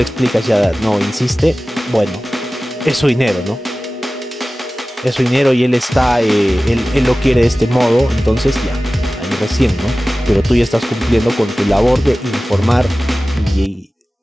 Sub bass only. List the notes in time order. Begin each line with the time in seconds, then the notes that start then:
5.92 G#1
6.48 C#2
6.86 G#1
7.99 C#2
8.18 C#2
8.37 G#1
8.94 G#1
9.50 C#2
9.88 G#1
11.01 C#2
11.67 F#1
11.86 F#1
11.96 C#2
12.52 F#2
12.90 C#2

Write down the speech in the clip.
explicas ya no insiste, bueno, es su dinero, ¿no? Es su dinero y él está, eh, él, lo quiere de este modo, entonces ya, ahí recién, ¿no? Pero tú ya estás cumpliendo con tu labor de informar y,